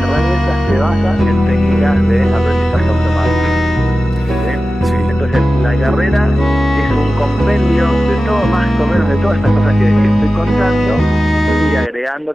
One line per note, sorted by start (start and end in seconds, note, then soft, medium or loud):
0.00 0.13 F#1 medium
0.00 0.16 F#3 medium
0.00 0.71 A#3 medium
0.00 0.16 C#4 medium
0.00 0.17 C#4 medium
0.00 0.17 E4 medium
0.00 0.17 A#4 medium
0.00 1.15 A#4 medium
0.00 0.15 C#5 medium
0.00 5.29 F#5 medium
0.00 1.15 C#6 medium
0.00 1.16 F#6 medium
0.16 0.64 C#2 medium
0.16 1.19 F#3 soft
0.16 0.65 F#3 medium
0.16 0.65 C#4 soft
0.16 1.19 C#4 medium
0.16 0.66 E4 medium
0.16 1.20 E4 medium
0.16 0.66 A#4 medium
0.16 1.20 A#4 medium
0.67 1.15 F#1 medium
0.67 1.16 F#3 medium
0.67 1.23 G#3 medium
0.67 1.17 C#4 medium
0.67 1.17 E4 medium
0.67 1.17 A#4 medium
1.18 1.92 E1 medium
1.18 3.29 E3 medium
1.18 2.70 E3 soft
1.18 5.29 G3 medium
1.18 1.68 G3 medium
1.18 3.23 G3 medium
1.18 2.25 G3 medium
1.18 3.25 B3 medium
1.18 1.68 E4 medium
1.18 1.68 F#4 medium
1.18 3.25 F#4 medium
1.18 1.69 B4 medium
1.18 3.27 B4 medium
1.18 5.29 E6 medium
1.70 2.19 G3 medium
1.70 2.19 E4 medium
1.70 2.20 F#4 medium
1.70 2.20 A#4 medium
1.95 2.69 E1 medium
2.21 2.71 G3 medium
2.21 2.77 B3 medium
2.21 2.71 E4 medium
2.21 2.71 F#4 medium
2.21 2.71 B4 medium
2.73 3.73 E1 medium
2.73 3.23 E3 medium
2.73 3.23 G3 medium
2.73 4.30 D#4 medium
2.73 3.23 F#4 medium
2.73 3.24 C#5 medium
3.24 3.74 E3 medium
3.24 3.74 G3 medium
3.24 4.27 G3 soft
3.24 4.28 B3 soft
3.24 3.74 F#4 medium
3.24 4.28 F#4 medium
3.24 3.75 B4 medium
3.24 4.30 B4 soft
3.76 4.78 B1 medium
3.76 4.26 E3 medium
3.76 4.26 G3 medium
3.76 4.27 F#4 medium
3.76 4.27 A#4 medium
4.28 5.33 G3 medium
4.28 4.79 G3 medium
4.28 5.34 B3 medium
4.28 4.79 E4 medium
4.28 4.79 F#4 medium
4.28 5.34 F#4 medium
4.28 5.35 B4 medium
4.28 4.79 C#5 medium
4.80 5.29 E1 medium
4.80 5.31 G3 medium
4.80 5.31 E4 medium
4.80 5.32 F#4 medium
4.80 5.31 B4 medium
5.33 6.07 C#2 medium
5.33 7.39 C#3 medium
5.33 6.85 C#3 medium
5.33 7.39 G#3 medium
5.33 5.83 G#3 medium
5.33 7.40 B3 medium
5.33 5.84 C#4 medium
5.33 5.84 E4 medium
5.33 7.40 E4 medium
5.33 11.87 G#4 medium
5.33 7.41 G#4 medium
5.33 5.84 B4 loud
5.33 9.42 C#5 medium
5.33 9.42 E6 medium
5.87 6.35 G#3 medium
5.87 6.35 C#4 medium
5.87 6.36 E4 medium
5.87 6.36 F#4 medium
6.11 6.85 C#2 medium
6.38 6.86 G#3 medium
6.38 6.87 C#4 medium
6.38 6.92 C#4 medium
6.38 6.87 E4 medium
6.38 6.87 A#4 medium
6.88 7.36 G#1 medium
6.88 7.36 G#3 medium
6.88 7.40 B3 medium
6.88 7.37 C#4 medium
6.88 7.37 E4 medium
6.88 7.38 F#4 medium
7.38 8.39 C#2 medium
7.38 7.88 G#3 medium
7.38 8.42 G#3 soft
7.38 9.46 B3 soft
7.38 8.19 B3 medium
7.38 7.88 C#4 medium
7.38 7.88 E4 medium
7.38 8.42 E4 medium
7.38 8.43 G#4 medium
7.38 7.89 B4 medium
7.90 8.40 G#3 medium
7.90 8.40 C#4 medium
7.90 8.41 E4 medium
7.90 8.41 B4 medium
8.18 8.95 A#3 medium
8.42 8.91 B1 medium
8.42 9.46 G#3 medium
8.42 8.91 G#3 medium
8.42 8.92 C#4 medium
8.42 8.92 E4 medium
8.42 9.46 E4 medium
8.42 9.48 G#4 medium
8.42 8.92 C#5 medium
8.93 9.42 F#1 medium
8.93 9.45 G#3 medium
8.93 9.43 G#3 medium
8.93 9.43 C#4 medium
8.93 9.43 E4 medium
8.93 9.44 B4 medium
9.45 10.18 G#1 loud
9.45 11.49 G#2 medium
9.45 10.95 G#2 medium
9.45 11.49 D#3 medium
9.45 9.94 G#3 medium
9.45 10.48 G#3 medium
9.45 11.47 G#3 medium
9.45 9.94 B3 medium
9.45 11.48 B3 medium
9.45 9.94 D#4 medium
9.45 11.49 D#4 medium
9.45 11.49 G#4 medium
9.45 9.95 B4 medium
9.45 11.87 D#5 medium
9.45 11.87 D#6 medium
9.96 10.45 G#3 medium
9.96 10.45 B3 medium
9.96 10.45 D#4 medium
9.96 10.45 C#5 medium
10.22 10.94 G#1 medium
10.47 10.96 G#3 medium
10.47 11.01 B3 medium
10.47 10.96 B3 medium
10.47 10.96 D#4 medium
10.47 10.96 B4 medium
10.98 11.87 D#2 medium
10.98 11.46 G#3 medium
10.98 11.46 B3 medium
10.98 11.87 D#4 medium
10.98 11.47 D#4 medium
10.98 11.48 F#4 medium
11.47 11.87 G#3 medium
11.47 11.87 B3 medium
11.47 11.87 D#4 medium
11.47 11.87 G#4 medium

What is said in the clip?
herramientas se basa en técnicas de aprendizaje automático. Entonces, la carrera es un compendio de todo, más o menos de todas estas cosas que, que estoy contando, y agregando